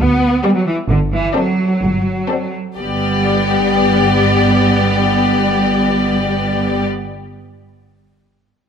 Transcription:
0.00 D2 B3
0.44 G3 B3 G4 D5
0.56 F#3
0.67 E3
0.89 G1 D3
1.12 E3
1.35 F#3 C4 A4 D5
1.81 G1
2.29 C4 A4 D5
2.77 G1 G3 B3 G4 D5

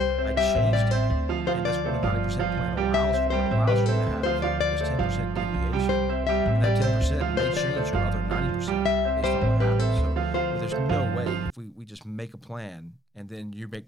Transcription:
Already playing: C2
0.00 C5
0.18 C4 C5 E5
0.36 G3 G4 E5 G5
0.55 A1 C4 C5 E5
0.73 G3 G4 D5 G5
0.91 C4 C5 E5
1.10 D2
1.29 F3 F4 F5
1.47 F3 F4 C5 F5
1.65 D5
1.85 A3 A4 C5
2.03 G1 F3 F4 F5
2.39 F3 F4 F5
2.57 C2
2.77 G3 G4 G5
2.94 E5
3.13 C4 C5 E5
3.30 G3 G4 C5 G5
3.51 A1 C4 C5 E5
3.68 G3 G4 B4 G5
3.86 C4 A4 C5 E5
4.07 D2
4.23 F3 F4 C5 F5
4.42 F3 F4 D5 F5
4.61 D5
4.80 A3 A4 C5
4.99 G1 F3 F4 F5
5.36 F3 F4 F5
5.54 C2
5.73 G3 G4 G5
5.89 C5
6.09 C4 C5 E5
6.27 G3 G4 E5 G5
6.46 A1 C4 C5 E5
6.64 G3 G4 D5 G5
6.82 C4 C5 E5
7.01 D2
7.20 F3 F4 F5
7.37 F3 F4 C5 F5
7.57 D5
7.76 A3 A4 C5
7.93 G1 F3 F4 F5
8.31 F3 F4 F5
8.49 C2
8.68 G3 G4 G5
8.86 E5
9.05 C4 C5 E5
9.23 G3 G4 C5 G5
9.41 A1 C4 C5 E5
9.60 G3 G4 B4 G5
9.79 C4 A4 C5 E5
9.97 D2
10.16 F3 F4 F5
10.34 F3 F4 C5 F5
10.71 A3 A4 C5
10.89 G1 F3 F4 F5
11.26 F3 F4 F5
11.45 C2

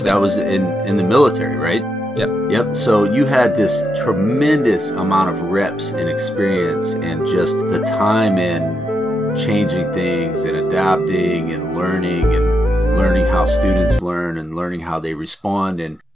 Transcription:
Already playing: A2 A3 C4 C5 G5
0.06 D5
0.48 C5
0.90 A4
2.15 D3 A4
2.39 F4
2.57 B4
2.78 C5
2.89 E5
3.41 D5
3.83 E3 C#5
3.90 D4
4.02 B3 B4
4.25 G4 A4 F#5
5.51 A2
5.72 A3
5.81 C5
5.90 C4 C5
6.11 G5
6.35 B4
6.56 A4
7.19 G4
7.61 A4
7.82 E5
8.87 D3 A4
9.23 E5
9.29 B4
9.50 F4 C5
9.92 B4
10.34 G4
10.55 E3
10.66 B3
10.79 D4
11.15 F#5
11.21 G4
12.22 A1 A2 A4
12.33 A3 G5
12.53 C4 C5
12.65 B4
12.85 C5
13.48 D5
13.90 A1 C5

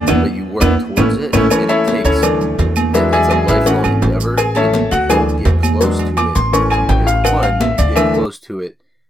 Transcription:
0.07 E2 B3 D4 E4, cowbell, high conga, high timbale, claves, maracas
0.60 E2 B3 D4 E4, cowbell, high conga, high timbale, claves, maracas
0.97 A1 A3 C#4 E4, cowbell, high conga, high timbale, claves, maracas
1.33 A1 A3 C#4 E4, cowbell, high conga, high timbale, claves, maracas
1.50 E3 A3 C#4 E4 A4 C#5, cowbell, high conga, low agogo, claves, maracas
1.69 E4 A4 C#5 E5, cowbell, high conga, low agogo, maracas
1.88 cowbell, high conga, low timbale, maracas
2.05 D2 C#4 E4 A4 C#5, low agogo, maracas
2.22 E3 A3 D4 A4 D5, cowbell, high conga, low conga, low agogo, claves, maracas
2.41 high conga, low conga, maracas
2.59 E2, cowbell, high conga, low timbale, low agogo, maracas
2.76 high conga, low agogo, claves, maracas
2.93 F#3 G#3 D4 E4 G#4 B4 E5, cowbell, high conga, maracas
3.13 G#4 D5 E5 G#5, high conga, low agogo, maracas
3.30 cowbell, high conga, low timbale, low agogo, claves, maracas
3.48 A1 E4 G#4 B4 E5, cowbell, high conga, maracas
3.66 E3 A3 C#4 F#4 F#5, cowbell, high conga, low agogo, maracas
3.84 G#1, high conga, low agogo, claves, maracas
4.02 A1, cowbell, high conga, low timbale, maracas
4.20 maracas
4.38 G#4 G#5, cowbell, high conga, low agogo, claves, maracas
4.55 E3 A3 C#4 A4 C#5 E5 A5, cowbell, high conga, low agogo, maracas
4.73 cowbell, high conga, low timbale, maracas
4.91 D2 F#4 F#5, low agogo, maracas
5.09 E3 A3 D4 G#4 G#5, cowbell, high conga, low conga, low agogo, claves, maracas
5.28 high conga, maracas
5.45 E2, cowbell, high conga, low timbale, low agogo, maracas
5.63 high conga, low agogo, claves, maracas
5.81 F#3 G#3 D4, cowbell, maracas
5.99 high conga, low agogo, maracas
6.17 D6, cowbell, high conga, low timbale, low agogo, claves, maracas
6.35 A1 C6, cowbell, high conga, maracas
6.52 E3 A3 C#4 C#6, cowbell, high conga, low agogo, maracas
6.70 G#5, high conga, low agogo, claves, maracas
6.89 A1 G5, cowbell, high conga, low timbale, maracas
7.07 F5, maracas
7.24 F#5, cowbell, high conga, low agogo, claves, maracas
7.43 F5, cowbell, high conga, low agogo, maracas
7.60 E5, cowbell, high conga, low timbale, maracas
7.78 D2 D5, low agogo, maracas
7.95 E3 A3 D4 E5, cowbell, high conga, low conga, low agogo, claves, maracas
8.13 A4, high conga, maracas

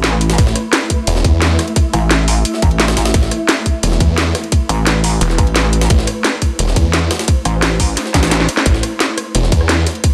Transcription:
Already playing: A1 A3 E4 B4
0.04 snare, closed hi-hat, ride
0.12 cross-stick
0.21 closed hi-hat, ride
0.30 snare, ride
0.38 A1 E5, kick, closed hi-hat, ride
0.47 snare
0.56 cross-stick, closed hi-hat, ride
0.73 snare, closed hi-hat, ride
0.90 kick, closed hi-hat, ride
1.07 E1, closed hi-hat, ride
1.16 snare
1.24 E2, kick, closed hi-hat, ride
1.42 snare, closed hi-hat, ride
1.59 cross-stick, snare, closed hi-hat, ride
1.68 ride
1.76 kick, closed hi-hat, ride
1.93 A1, cross-stick, closed hi-hat, ride
2.11 snare, closed hi-hat, ride
2.28 open hi-hat, ride
2.45 closed hi-hat, ride
2.54 snare
2.62 A1, kick, closed hi-hat, ride
2.71 ride
2.80 snare, closed hi-hat, ride
2.88 cross-stick, snare, ride
2.97 A1, snare, closed hi-hat, ride
3.05 snare, ride
3.14 A1 B4, kick, closed hi-hat, ride
3.23 snare
3.31 cross-stick, closed hi-hat, ride
3.49 snare, closed hi-hat, ride
3.66 kick, closed hi-hat, ride
3.83 E1, closed hi-hat, ride
3.92 snare
4.00 E2, kick, closed hi-hat, ride
4.18 snare, closed hi-hat, ride
4.35 cross-stick, snare, closed hi-hat, ride
4.44 ride
4.52 kick, closed hi-hat, ride
4.69 A1, cross-stick, closed hi-hat, ride
4.87 snare, closed hi-hat, ride
5.04 open hi-hat, ride
5.21 E1, closed hi-hat, ride
5.30 snare
5.38 A1, kick, closed hi-hat, ride
5.47 ride
5.56 snare, closed hi-hat, ride
5.64 cross-stick
5.73 closed hi-hat, ride
5.81 snare, ride
5.90 A1 C5, kick, closed hi-hat, ride
5.99 snare
6.07 cross-stick, closed hi-hat, ride
6.24 snare, closed hi-hat, ride
6.42 kick, closed hi-hat, ride
6.59 E1, closed hi-hat, ride
6.68 snare
6.76 E2, kick, closed hi-hat, ride
6.93 snare, closed hi-hat, ride
7.11 cross-stick, snare, closed hi-hat, ride
7.19 snare, ride
7.28 kick, closed hi-hat, ride
7.45 A1, cross-stick, closed hi-hat, ride
7.62 snare, closed hi-hat, ride
7.80 kick, open hi-hat, ride
7.97 snare, closed hi-hat, ride
8.06 snare
8.14 A1, kick, snare, closed hi-hat, ride
8.23 snare, ride
8.31 snare, closed hi-hat, ride
8.40 snare
8.49 closed hi-hat, ride
8.57 snare
8.66 A1 A3 E4 B4, kick, closed hi-hat, ride
8.74 snare
8.83 cross-stick, closed hi-hat, ride
9.00 snare, closed hi-hat, ride
9.18 cross-stick, closed hi-hat, ride
9.35 E1, closed hi-hat, ride
9.43 snare
9.52 E2, kick, closed hi-hat, ride
9.61 cross-stick
9.69 snare, closed hi-hat, ride
9.86 snare, closed hi-hat, ride
9.95 ride
10.04 kick, closed hi-hat, ride

